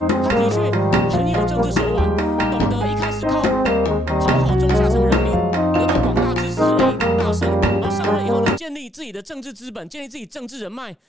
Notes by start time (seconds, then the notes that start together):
Already playing: F2 G#3 G#4 C5
0.09 G#3 C4, high bongo, high conga, high timbale, low timbale
0.30 G#2 G3 G#3 A#3 G#4 C5, high conga, high timbale, claves
0.51 F3 G#3, high bongo, high conga
0.72 D#3 F3 G3 F4 C5, high conga, high timbale
0.92 A#1, high bongo, low bongo, high conga, high timbale, low timbale, claves
1.13 F3 F4 F5, high conga
1.34 F3 G#3 F4 F5, high bongo, high conga, high timbale
1.55 G3 A#3, high bongo, high conga
1.70 D#3 G3
1.76 F3 G#3 G#4 A#4, high bongo, high conga, high timbale, low timbale, claves
1.97 D#2 G3 G4 G5, high bongo, high conga
2.18 A#3 D#4, high bongo, high conga, high timbale
2.38 A#1 G3 G4 G5, high bongo, high conga, high timbale, claves
2.60 G#1, high bongo, low bongo, high conga, low timbale
2.80 G#3 G#4 G#5
3.02 high bongo, high conga, high timbale, claves
3.23 C4 D#4 C5 D#5, high conga
3.44 G#3 C4, high bongo, high conga, high timbale, low timbale
3.65 D#2 G3 A#3 C4 C5 D#5, high conga, high timbale, claves
3.86 D#3 G#3, high bongo, high conga
4.07 D#3 G3 C4 C5 D#5, high conga, high timbale
4.28 C2, high bongo, low bongo, high conga, high timbale, low timbale, claves
4.49 F#3 F#4 F#5, high conga
4.69 F#3 G#3 F#4 F#5, high bongo, high timbale
4.91 G3 A#3, high bongo, high conga
5.10 F#3 G#3 A#3 A#4 C5, high bongo, high conga, high timbale, low timbale, claves
5.32 F2 F3 F4 F5, high bongo, high conga
5.53 C4 D#4, high bongo, high conga, high timbale
5.74 F3 F4 F5, high bongo, high conga, high timbale, claves
5.89 high timbale
5.95 A#1, high bongo, low bongo, high conga
6.03 low timbale
6.16 F3 F4 F5, high conga, low timbale
6.36 high bongo, high conga, high timbale, claves
6.57 G#3 C4 D#4 G#4 A#4, high conga
6.79 G#3 C4, high bongo, high conga, high timbale, low timbale
6.99 F2 G3 G#3 A#3 G#4 A#4, high conga, high timbale, claves
7.20 F3 G#3, high bongo, high conga
7.41 C#3 G3 A#3 F4 A#4, high conga, high timbale
7.63 G2, high bongo, low bongo, high conga, high timbale, low timbale, claves
7.84 G3 G4 G5, high conga
8.04 F3 G3 G#3 G4 G5, high bongo, high conga, high timbale
8.25 G3 A#3, high bongo, high conga
8.46 C#3 G3 A#3 A#4 C#5, high bongo, high conga, high timbale, low timbale, claves